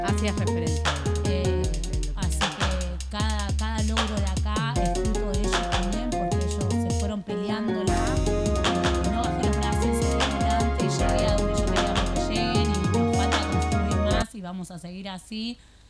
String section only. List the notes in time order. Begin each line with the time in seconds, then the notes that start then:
7.87 G#4 F5 C6 D#6
9.43 C#6
10.99 D#6
12.55 A#4 F#5 C#6
14.11 G#4 F5 C6